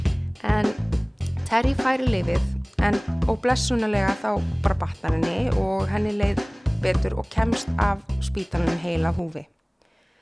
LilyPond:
<<
  \new Staff \with { instrumentName = "Picked electric bass" } { \clef bass \time 4/4 \key c \major \tempo 4 = 104 f,,8 r16 a,,16 r16 a,,8 r16 f,,8 r16 f,,16 r8 a,,16 b,,16 | c,8 r16 e,16 r16 e,8 r16 c,8 r16 c,16 r8 e,16 e,,16 | f,,8 r16 a,,16 r16 a,,8 r16 f,,8 r16 f,,16 r8 a,,16 b,,16 | c,8 r16 e,16 r16 e,8 r16 c,8 r16 c,16 r8 e,16 e,,16 | }
  \new DrumStaff \with { instrumentName = "Drums" } \drummode { \time 4/4 <hh bd>8 hh16 bd16 <hh sn>8 <hh bd>8 hh16 sn16 hh16 <bd sn>16 <hh sn>16 sn16 <hho bd>16 sn16 | <hh bd>8 hh16 bd16 <hh sn>8 <hho bd>8 hh8 hh16 sn16 <hh sn>8 <hho sn>8 | <hh bd>8 hh16 bd16 <hh sn>8 <hh bd sn>8 hh16 sn16 hh16 <bd sn>16 <hh sn>16 sn16 <hho bd>16 sn16 | <hh bd>8 hh16 bd16 <hh sn>8 <hh bd>8 hh8 hh16 sn16 <hh sn>8 <hho sn>8 | }
>>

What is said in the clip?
En Terry færi lifið en, og blessunulega þá bara batnar henni og henni leið betur og kemst af spítalunum heila húfi